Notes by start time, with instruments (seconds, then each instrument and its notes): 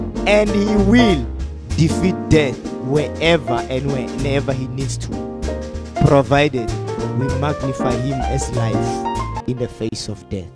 Already playing: upright bass F1
0.14 upright bass G1, upright piano A3 A#3 D4 F4, brush sweep, snare
0.45 upright bass A1, upright piano D4 A4 A#4 D5, snare, hi-hat pedal
0.65 upright piano A3 A#3 D4 G4, snare
0.77 upright bass A#1, brush sweep, snare
0.99 upright piano F4 A#4 D5 F5
1.08 upright bass C2, snare, hi-hat pedal
1.39 upright bass D2, brush sweep, snare
1.69 upright bass F2, snare, hi-hat pedal
1.89 upright piano A3 A#3 D4 F4
2.01 upright bass G2, brush sweep, snare
2.31 upright bass A2, upright piano A3 A#3 D4 G4, snare, hi-hat pedal
2.52 muted upright bass stroke, snare
2.63 upright bass C3, upright piano A#3 C4 D#4 G4, brush sweep, snare
2.94 upright bass F2, snare, hi-hat pedal
2.98 upright piano D#4 A#4 C5 D#5
3.14 snare
3.25 upright bass D#2, brush sweep, snare
3.47 upright piano F4 F5
3.56 upright bass D2, snare, hi-hat pedal
3.76 snare
3.87 upright bass C2, upright piano A#3 D4 D#4 G4, brush sweep, snare
4.06 snare
4.18 upright bass A#1, snare, hi-hat pedal
4.37 snare
4.49 upright bass A1, brush sweep, snare
4.79 upright bass A#1, snare, hi-hat pedal
5.11 upright bass C2, upright piano A#3 C4 D#4 G4, brush sweep, snare
5.42 upright bass D2, snare, hi-hat pedal
5.48 upright piano D#4 A#4 C5 D#5
5.61 snare
5.74 upright bass D#2, brush sweep, snare
5.84 snare
5.94 upright piano F4 F5, snare
6.04 upright bass F2, snare, hi-hat pedal
6.24 snare
6.36 upright bass G2, brush sweep, snare
6.57 upright piano F4
6.67 upright bass A2, snare, hi-hat pedal
6.72 upright piano G4
6.86 upright piano A4, snare
6.97 upright bass A#2, upright piano A#3 D4 F4 A4, brush sweep, snare
7.03 upright piano A#4
7.21 upright piano B4
7.28 upright bass F2, snare, hi-hat pedal
7.33 upright piano C5
7.48 upright piano D5, snare
7.59 upright bass D#2, brush sweep, snare
7.63 upright piano C#5
7.79 upright piano A#3 C#4 F4 G4 D5
7.90 upright bass C#2, snare, hi-hat pedal
7.95 upright piano D#5
8.09 upright piano F5, snare
8.20 upright bass C2, upright piano F#5, brush sweep, snare
8.24 upright piano G5
8.40 upright piano A#4, snare
8.52 upright bass A#1, snare, hi-hat pedal
8.57 upright piano C#5
8.71 upright piano A#3 C#4 F4 G4 F5, snare
8.83 upright bass G1, brush sweep, snare
8.87 upright piano G5
9.03 upright piano A#5, muted upright bass stroke
9.14 upright bass A1, snare, hi-hat pedal
9.19 upright piano C6
9.34 upright piano A5, snare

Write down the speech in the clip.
and he will defeat death wherever and whenever he needs to, provided we magnify him as life in the face of death.